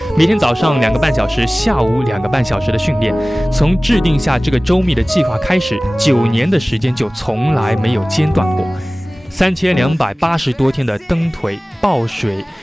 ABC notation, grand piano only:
X:1
M:4/4
L:1/8
Q:"Swing" 1/4=72
K:E
V:1 name="Grand piano"
z [A,CEG] z4 z [G,B,DG] | z [G,B,DF]3 z4 | z4 [F,B,CF] z2 [F,A,CF] |]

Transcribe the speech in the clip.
每天早上两个半小时，下午两个半小时的训练。从制定下这个周密的计划开始，九年的时间就从来没有间断过。三千两百八十多天的蹬腿、抱水、